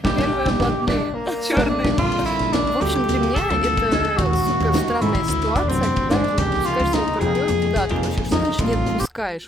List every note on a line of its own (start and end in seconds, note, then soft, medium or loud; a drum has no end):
0.04 0.15 A#1 medium
0.04 0.13 G3 medium
0.04 0.13 A#3 medium
0.04 0.13 D4 medium
0.04 0.84 G4 loud
0.04 kick medium
0.04 snare medium
0.04 high conga medium
0.18 0.29 A#1 medium
0.18 0.27 G3 medium
0.18 0.27 A#3 medium
0.18 0.27 D4 medium
0.18 kick medium
0.18 snare medium
0.18 high conga medium
0.46 0.56 A#1 medium
0.46 0.55 G3 medium
0.46 0.55 A#3 medium
0.46 0.55 D4 medium
0.46 kick medium
0.46 snare medium
0.46 high conga medium
0.60 0.70 A#1 medium
0.60 0.69 G3 medium
0.60 0.69 A#3 medium
0.60 0.69 D4 medium
0.60 kick medium
0.60 snare medium
0.60 high conga medium
0.87 0.98 A#1 medium
0.87 0.97 G3 medium
0.87 0.97 A#3 medium
0.87 1.16 D4 medium
0.87 0.97 D4 medium
0.87 kick medium
0.87 snare medium
0.87 high conga medium
1.14 1.69 A#3 medium
1.57 1.67 A#1 medium
1.57 1.66 G3 medium
1.57 1.65 A#3 medium
1.57 1.65 D4 medium
1.57 kick medium
1.57 snare medium
1.57 high conga medium
1.69 1.95 D4 medium
1.84 1.95 A#1 medium
1.84 1.93 G3 medium
1.84 1.93 A#3 medium
1.84 1.93 D4 medium
1.84 kick medium
1.84 snare medium
1.84 high conga medium
1.98 2.20 A#1 medium
1.98 2.54 D3 medium
1.98 2.54 G3 medium
1.98 2.54 C4 medium
1.98 2.24 F4 medium
1.98 2.54 F4 medium
1.98 2.54 A4 medium
1.98 kick loud
1.98 crash loud
1.98 muted conga soft
2.12 ride medium
2.26 2.55 E4 medium
2.26 snare soft
2.26 hi-hat pedal medium
2.26 muted conga soft
2.39 2.61 A#1 medium
2.39 snare soft
2.39 ride medium
2.53 2.83 D4 medium
2.53 snare loud
2.53 hi-hat pedal medium
2.53 ride medium
2.53 high conga medium
2.67 muted fretless electric bass stroke soft
2.67 ride medium
2.80 2.92 D2 loud
2.80 3.27 D3 medium
2.80 3.27 G3 medium
2.80 3.27 C4 medium
2.80 3.27 F4 medium
2.80 3.36 G4 loud
2.80 3.27 A4 medium
2.80 hi-hat pedal medium
2.80 muted conga soft
2.95 ride medium
3.09 3.31 D2 medium
3.09 hi-hat pedal medium
3.09 ride medium
3.09 muted conga soft
3.09 high conga medium
3.23 ride medium
3.35 4.19 A4 medium
3.35 kick medium
3.35 hi-hat pedal medium
3.50 3.72 D2 medium
3.50 3.96 D3 medium
3.50 3.96 G3 medium
3.50 3.96 A#3 medium
3.50 3.96 C4 medium
3.50 3.96 F4 medium
3.50 ride medium
3.64 hi-hat pedal medium
3.64 ride medium
3.77 kick medium
3.77 ride medium
3.91 4.02 D2 medium
3.91 snare loud
3.91 hi-hat pedal medium
3.91 high conga medium
4.05 ride medium
4.17 4.40 D#2 medium
4.17 4.74 A#2 medium
4.17 4.74 D#3 medium
4.17 4.74 G#3 medium
4.17 4.74 C#4 medium
4.17 5.03 F#4 loud
4.17 4.74 F#4 medium
4.17 kick loud
4.17 hi-hat pedal medium
4.17 ride medium
4.33 ride medium
4.47 snare soft
4.47 hi-hat pedal medium
4.47 muted conga soft
4.47 high conga medium
4.60 4.82 D#2 medium
4.60 ride medium
4.74 snare loud
4.74 hi-hat pedal medium
4.74 ride medium
4.74 high conga medium
4.88 muted fretless electric bass stroke soft
4.88 ride medium
5.01 5.12 G#2 medium
5.01 5.29 A#2 medium
5.01 5.29 D#3 medium
5.01 5.29 G#3 medium
5.01 5.29 C#4 medium
5.01 5.29 D#4 medium
5.01 5.55 E4 medium
5.01 hi-hat pedal medium
5.01 muted conga soft
5.01 low conga medium
5.15 muted fretless electric bass stroke soft
5.15 kick medium
5.15 ride medium
5.28 5.70 D2 medium
5.28 hi-hat pedal medium
5.28 ride medium
5.28 muted conga soft
5.42 snare soft
5.42 ride medium
5.55 5.70 D4 medium
5.55 kick medium
5.55 hi-hat pedal medium
5.69 5.92 F#2 medium
5.69 6.17 C3 medium
5.69 6.17 E3 medium
5.69 6.17 A3 medium
5.69 6.11 C4 medium
5.69 6.17 D4 medium
5.69 6.16 F#4 medium
5.69 ride medium
5.83 hi-hat pedal medium
5.83 ride medium
5.83 high conga medium
5.96 kick medium
5.96 ride medium
6.10 6.22 G#2 medium
6.10 6.40 D4 medium
6.10 snare loud
6.10 hi-hat pedal medium
6.24 snare soft
6.24 ride medium
6.38 6.60 C#2 medium
6.38 6.94 C3 medium
6.38 6.94 F3 medium
6.38 6.94 A#3 medium
6.38 6.94 D#4 medium
6.38 6.67 G4 medium
6.38 6.94 G#4 medium
6.38 kick loud
6.38 hi-hat pedal medium
6.38 ride medium
6.38 muted conga soft
6.52 snare soft
6.52 ride medium
6.65 6.95 F4 medium
6.65 snare soft
6.65 hi-hat pedal medium
6.65 muted conga soft
6.79 7.02 C#2 medium
6.79 ride medium
6.93 7.21 D#4 medium
6.93 snare loud
6.93 hi-hat pedal medium
6.93 ride medium
6.93 high conga medium
7.08 muted fretless electric bass stroke soft
7.08 ride medium
7.20 7.32 F2 medium
7.20 7.68 C3 medium
7.20 7.68 F3 medium
7.20 7.68 A#3 medium
7.20 7.68 D#4 medium
7.20 8.04 G#4 medium
7.20 7.68 G5 medium
7.20 hi-hat pedal medium
7.20 muted conga soft
7.35 muted fretless electric bass stroke soft
7.35 ride medium
7.48 7.71 F2 medium
7.48 hi-hat pedal medium
7.48 ride medium
7.48 muted conga soft
7.48 high conga medium
7.62 ride medium
7.76 kick medium
7.76 snare soft
7.76 hi-hat pedal medium
7.89 8.12 F2 loud
7.89 8.37 C3 medium
7.89 8.37 F3 medium
7.89 8.37 A#3 medium
7.89 8.37 D#4 medium
7.89 8.37 G#4 loud
7.89 ride medium
8.03 hi-hat pedal medium
8.03 ride medium
8.17 kick medium
8.17 ride medium
8.31 8.43 F2 medium
8.31 8.61 D#4 medium
8.31 snare loud
8.31 hi-hat pedal medium
8.31 high conga medium
8.45 ride medium
8.58 8.81 A1 medium
8.58 9.06 G3 medium
8.58 9.06 A3 medium
8.58 9.06 C4 medium
8.58 9.06 D#4 medium
8.58 9.02 F4 medium
8.58 9.06 A4 medium
8.58 kick loud
8.58 hi-hat pedal medium
8.58 ride medium
8.58 muted conga soft
8.73 ride medium
8.86 hi-hat pedal medium
8.86 muted conga soft
8.86 high conga medium
9.00 9.06 A1 medium
9.00 9.06 G4 loud
9.00 ride medium